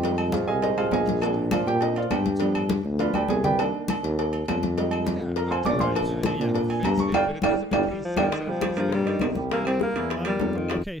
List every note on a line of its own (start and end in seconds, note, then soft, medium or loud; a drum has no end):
0.00 0.43 F2 loud
0.00 0.76 G3 medium
0.00 0.76 G#3 medium
0.00 0.61 D#4 medium
0.00 0.15 G4 medium
0.00 0.15 C5 medium
0.00 0.15 D#5 medium
0.00 0.15 G5 loud
0.00 high conga soft
0.00 low agogo medium
0.05 cowbell loud
0.17 high conga soft
0.17 low agogo loud
0.17 claves medium
0.32 0.48 F4 medium
0.32 0.46 G#4 medium
0.32 0.48 C5 medium
0.32 0.47 F5 medium
0.32 cowbell medium
0.32 high conga loud
0.32 low timbale medium
0.48 0.76 C2 loud
0.48 0.61 G#4 medium
0.48 0.61 D#5 medium
0.48 0.63 F5 medium
0.48 0.62 G#5 loud
0.48 high conga soft
0.62 0.77 D#4 medium
0.62 0.77 G#4 medium
0.62 0.77 C5 medium
0.62 0.77 D#5 medium
0.62 cowbell medium
0.62 high conga soft
0.62 low agogo medium
0.77 0.92 C2 medium
0.77 0.91 G3 soft
0.77 0.91 G#3 soft
0.77 0.91 D#4 medium
0.77 0.93 F4 medium
0.77 0.92 G#4 medium
0.77 0.92 C5 medium
0.77 0.92 F5 loud
0.77 high conga soft
0.77 low agogo medium
0.77 claves medium
0.91 1.61 A#1 loud
0.91 1.34 G#4 medium
0.91 1.20 D#5 medium
0.91 1.34 F5 medium
0.91 1.34 G#5 loud
0.91 cowbell medium
0.91 high conga medium
0.91 low timbale loud
1.07 cowbell medium
1.07 high conga medium
1.21 1.64 A#3 medium
1.21 1.64 C4 medium
1.21 1.65 D4 medium
1.21 cowbell loud
1.21 high conga soft
1.21 low agogo loud
1.21 claves medium
1.36 high conga soft
1.51 1.66 F4 medium
1.51 1.66 C5 medium
1.51 1.67 D5 medium
1.51 1.66 F5 medium
1.51 cowbell medium
1.51 high conga loud
1.51 low timbale medium
1.51 low agogo loud
1.51 claves medium
1.66 2.08 A#2 loud
1.66 1.81 G4 medium
1.66 1.81 G5 loud
1.66 cowbell medium
1.66 high conga soft
1.81 1.95 A#3 soft
1.81 1.95 C4 soft
1.81 1.95 D4 medium
1.81 1.96 D#4 medium
1.81 1.96 D#5 medium
1.81 cowbell loud
1.81 high conga soft
1.81 low agogo medium
1.95 2.11 F4 medium
1.95 2.11 C5 medium
1.95 2.11 D5 medium
1.95 2.11 F5 medium
1.95 high conga soft
1.95 low agogo medium
2.10 2.79 G2 loud
2.10 2.53 G4 medium
2.10 2.53 G5 medium
2.10 cowbell medium
2.10 high conga medium
2.10 low timbale medium
2.10 low agogo loud
2.10 claves medium
2.26 cowbell medium
2.26 high conga medium
2.40 2.60 F3 medium
2.40 2.60 B3 medium
2.40 2.61 D4 medium
2.40 cowbell loud
2.40 high conga soft
2.40 low agogo medium
2.55 high conga soft
2.55 low agogo loud
2.55 claves medium
2.69 cowbell medium
2.69 high conga loud
2.69 low timbale medium
2.84 3.12 D2 loud
2.84 high conga soft
2.99 3.13 F3 soft
2.99 3.13 B3 soft
2.99 3.13 D4 soft
2.99 3.14 F4 medium
2.99 3.13 B4 medium
2.99 3.13 D5 medium
2.99 3.14 F5 medium
2.99 cowbell loud
2.99 high conga soft
2.99 low agogo medium
3.14 3.28 D2 medium
3.14 3.29 G4 medium
3.14 3.29 B4 medium
3.14 3.29 D5 medium
3.14 3.29 G5 medium
3.14 high conga medium
3.14 low agogo loud
3.14 claves medium
3.28 3.72 C2 loud
3.28 3.44 G#4 medium
3.28 3.44 G#5 loud
3.28 cowbell medium
3.28 high conga loud
3.28 low timbale medium
3.44 3.59 G4 medium
3.44 3.59 B4 medium
3.44 3.59 D5 medium
3.44 3.58 G5 loud
3.44 cowbell medium
3.44 low conga loud
3.59 4.01 D#3 medium
3.59 4.01 A#3 medium
3.59 4.01 D4 medium
3.59 cowbell loud
3.59 high conga soft
3.59 low agogo loud
3.59 claves medium
3.74 high conga soft
3.88 cowbell medium
3.88 high conga loud
3.88 low timbale medium
3.88 low agogo loud
3.88 claves medium
4.03 4.44 D#2 loud
4.03 cowbell medium
4.03 high conga soft
4.19 cowbell loud
4.19 high conga soft
4.19 low agogo medium
4.33 high conga soft
4.33 low agogo medium
4.48 5.16 F2 loud
4.48 cowbell medium
4.48 high conga medium
4.48 low timbale medium
4.48 low agogo loud
4.48 claves medium
4.63 cowbell medium
4.63 high conga medium
4.77 5.19 G3 medium
4.77 5.19 G#3 medium
4.77 5.20 D#4 medium
4.77 cowbell loud
4.77 high conga soft
4.77 low agogo medium
4.91 high conga soft
4.91 low agogo loud
4.91 claves medium
5.07 cowbell medium
5.07 high conga loud
5.07 low timbale medium
5.21 5.62 F2 loud
5.21 high conga soft
5.36 5.51 A#4 medium
5.36 5.51 A#5 medium
5.36 cowbell loud
5.36 high conga soft
5.36 low agogo medium
5.51 5.65 C5 medium
5.51 5.65 F5 medium
5.51 5.66 G#5 medium
5.51 5.65 C6 medium
5.51 high conga soft
5.51 low agogo loud
5.51 claves medium
5.65 6.34 A#1 loud
5.65 5.80 D5 medium
5.65 5.80 D6 loud
5.65 cowbell medium
5.65 high conga medium
5.65 low timbale medium
5.79 5.89 C5 medium
5.79 5.90 F5 medium
5.79 5.90 G#5 medium
5.79 5.89 C6 loud
5.79 cowbell medium
5.79 high conga medium
5.94 cowbell loud
5.94 high conga soft
5.94 low agogo loud
5.94 claves medium
6.09 high conga soft
6.23 cowbell medium
6.23 high conga loud
6.23 low timbale medium
6.23 low agogo loud
6.23 claves medium
6.39 6.81 A#2 loud
6.39 7.10 A#3 medium
6.39 7.10 C4 soft
6.39 7.10 D4 medium
6.39 cowbell medium
6.39 high conga soft
6.54 cowbell loud
6.54 high conga soft
6.54 low agogo medium
6.69 6.84 G#5 loud
6.69 high conga soft
6.69 low agogo medium
6.83 7.12 G2 loud
6.83 6.99 A#5 loud
6.83 cowbell medium
6.83 high conga medium
6.83 low timbale medium
6.83 low agogo loud
6.83 claves medium
6.98 7.14 C#6 loud
6.98 cowbell medium
6.98 high conga medium
7.12 7.25 G1 medium
7.12 7.24 D5 loud
7.12 7.24 F5 loud
7.12 7.24 G5 loud
7.12 cowbell loud
7.12 high conga loud
7.12 high timbale loud
7.12 claves loud
7.42 7.55 G1 medium
7.42 7.53 D5 loud
7.42 7.53 F5 loud
7.42 7.53 G5 medium
7.42 cowbell loud
7.42 high conga loud
7.42 high timbale loud
7.42 claves loud
7.71 7.84 G1 loud
7.71 7.83 D5 loud
7.71 7.83 F5 medium
7.71 7.83 G5 medium
7.71 cowbell medium
7.71 high conga medium
7.71 high timbale loud
7.71 claves loud
7.90 8.03 G3 medium
8.05 8.20 F3 medium
8.17 8.28 G1 loud
8.17 8.51 D#3 medium
8.17 8.27 D5 loud
8.17 8.27 F5 medium
8.17 8.27 G5 loud
8.17 cowbell loud
8.17 high conga loud
8.17 high timbale loud
8.17 claves loud
8.32 high bongo medium
8.32 high conga soft
8.32 high timbale medium
8.32 claves medium
8.46 8.78 F3 medium
8.46 8.72 G3 medium
8.46 8.72 G4 medium
8.46 high conga soft
8.61 high bongo medium
8.61 high conga loud
8.61 high timbale medium
8.61 low timbale medium
8.61 claves medium
8.75 9.18 G2 loud
8.75 8.92 F3 medium
8.75 9.01 A#3 medium
8.75 9.01 A#4 medium
8.75 high bongo soft
8.75 high conga soft
8.75 high timbale medium
8.91 9.34 G3 medium
8.91 high bongo medium
8.91 high conga soft
9.05 9.30 D#3 medium
9.05 9.31 D#4 medium
9.05 high bongo soft
9.05 high conga soft
9.05 high timbale medium
9.19 9.90 C2 loud
9.19 high bongo soft
9.19 low bongo medium
9.19 high conga medium
9.19 high timbale medium
9.19 low timbale medium
9.19 claves medium
9.35 9.48 G3 medium
9.35 9.49 G4 medium
9.35 high bongo soft
9.35 high conga medium
9.50 9.63 E3 medium
9.50 9.66 A#3 loud
9.50 9.63 E4 medium
9.50 high bongo medium
9.50 high conga soft
9.50 high timbale medium
9.65 9.90 G3 medium
9.65 9.80 C4 medium
9.65 9.90 G4 medium
9.65 high conga soft
9.65 high timbale medium
9.65 claves medium
9.80 10.09 A#3 loud
9.80 high bongo medium
9.80 high conga medium
9.80 low timbale medium
9.95 10.37 E2 medium
9.95 10.20 E3 medium
9.95 10.20 E4 medium
9.95 high bongo soft
9.95 high timbale medium
10.09 high bongo medium
10.09 high conga soft
10.09 high timbale medium
10.25 10.58 G3 medium
10.25 10.50 A#3 medium
10.25 10.50 A#4 medium
10.25 high bongo soft
10.25 high conga soft
10.25 high timbale medium
10.25 claves medium
10.40 10.85 F2 medium
10.40 high bongo soft
10.40 low bongo medium
10.40 high conga medium
10.40 low timbale medium
10.55 10.80 D#3 medium
10.55 10.79 F4 medium
10.55 10.80 F5 medium
10.55 high bongo soft
10.55 high conga soft
10.69 high bongo medium
10.69 high conga soft
10.69 high timbale medium
10.69 claves medium
10.80 10.85 D#3 medium